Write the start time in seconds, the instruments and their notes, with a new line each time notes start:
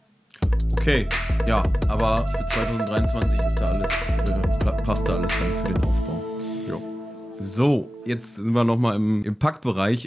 0.42 808-style bass A1, synth texture E5, kick, closed hi-hat
0.53 cross-stick
0.60 closed hi-hat
0.70 shaker
0.77 cross-stick, closed hi-hat
0.88 shaker
0.95 808-style bass E1, cross-stick
1.12 cross-stick, clap, closed hi-hat
1.30 808-style bass A1
1.40 cross-stick, shaker
1.47 closed hi-hat
1.57 cross-stick
1.65 808-style bass G1, kick
1.75 cross-stick, shaker
1.82 kick, closed hi-hat
2.00 cross-stick, closed hi-hat
2.10 shaker
2.17 cross-stick, closed hi-hat
2.27 shaker
2.34 808-style bass E1, cross-stick
2.52 clap, closed hi-hat
2.62 cross-stick, shaker
2.80 cross-stick, shaker
2.87 closed hi-hat
2.97 kick, cross-stick
3.04 kick
3.22 808-style bass A1, ambient pad A3 E4 A4, kick, cross-stick, closed hi-hat
3.39 cross-stick, closed hi-hat
3.49 shaker
3.57 cross-stick, closed hi-hat
3.67 shaker
3.74 808-style bass E1
3.84 cross-stick
3.91 clap, closed hi-hat
4.01 cross-stick
4.09 808-style bass A1
4.19 cross-stick, shaker
4.26 closed hi-hat
4.44 808-style bass G1, kick, cross-stick
4.54 shaker
4.61 kick, cross-stick, closed hi-hat
4.78 cross-stick, closed hi-hat
4.89 shaker
4.96 closed hi-hat
5.06 cross-stick, shaker
5.13 808-style bass E1, closed hi-hat
5.23 cross-stick
5.31 808-style bass A1, clap, closed hi-hat
5.41 cross-stick, shaker
5.48 808-style bass E1
5.58 shaker
5.66 cross-stick, closed hi-hat
5.76 kick
5.83 808-style bass A1, kick, crash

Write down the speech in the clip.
Okay, ja, aber für 2023 ist da alles, äh, passt da alles dann für den Aufbau. Ja. So, jetzt sind wir nochmal im, im Packbereich.